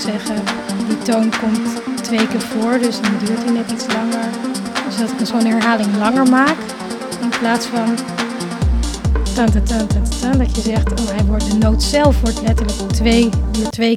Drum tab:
HH |----------------|----------------|----------------|----------------|
SH |x-xxx-xxxxxxx-xx|x-xxx-xxxxxxx-xx|x-xxx-xxxxxxx-xx|x-xxx-xxxxxxx-xx|
CP |----x-------x---|----x-------x---|----x-------x---|----x-------x---|
SD |----------------|----------------|----------------|----------------|
BD |----------------|----------------|----------------|----------------|

HH |----------------|x-oxx-oxx-oxx-ox|x-oxx-oxx-oxx-ox|x-oxx-oxx-oxx-ox|
SH |xxxxxxxxxxxxxxxx|----------------|----------------|----------------|
CP |----x-------x---|----------------|----------------|----------------|
SD |----------------|-----r----------|-----r----------|-----r----------|
BD |----------------|o---o---o---o---|o---o---o---o---|o---o---o---o---|